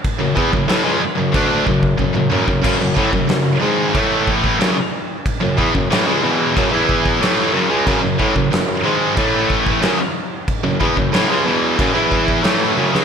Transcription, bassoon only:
\new Staff \with { instrumentName = "Bassoon" } { \clef bass \time 4/4 \key fis \minor \tempo 4 = 92 r16 fis,16 e,16 fis,16 a,16 cis,16 fis,16 fis,16 d,8 fis,8 fis,16 fis,16 fis,16 fis,16 | fis,16 fis,16 a,16 fis,16 fis,8 gis,8 a,8 r8 fis,16 r8. | r16 fis,16 e,16 fis,16 a,16 cis,16 e,8 fis,16 e,8. a,8 fis,16 cis,16 | fis,16 fis,16 a,16 fis,16 fis,8 gis,8 a,8 r8 fis,16 r8. |
r16 fis,16 e,16 fis,16 a,16 cis,16 e,8 fis,16 e,8. a,8 fis,16 cis,16 | }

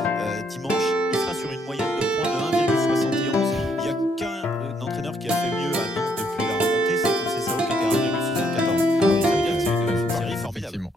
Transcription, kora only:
<<
  \new Staff \with { instrumentName = "Kora" } { \time 12/8 \key f \major \tempo 4. = 92 << { c''8 c''4 a'4. r4 bes'4. r8 | g'8 g'4 e'4. r8 f''8 e''4. r8 | r8 a'8 bes'4 a'4 f'4. f'4 f'8~ | f'8 e'8 f4 e'4 bes'4. bes'4 bes'8 | } \\ { f'16 r1 r4. r16 | r1. | r1. | r1. | } >> }
  \new Staff \with { instrumentName = "Kora" } { \time 12/8 \key f \major f4 r8 c'4 a'4 r8 a'4 c'4 | c4 r8 g4 e'8 r4 bes,4 f4 | f4 r8 a'4 c'4 r8 f'4 c'4 | c4 r8 e'4 g8 r4 bes,4 f4 | }
>>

